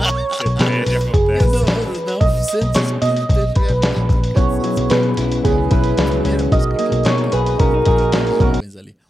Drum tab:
HH |x-xxxxxxx-xxxxxx|x-xxxxxxxxxxxxxx|x-xxxxxxx-xxxxxx|x-xxxxxxx-xxxxxx|
SD |----o-------o---|----o-------o---|----o-------o---|----o-------o---|
BD |--------o-o-----|o-------o-o---o-|o-------o-o-----|o-------o-o---o-|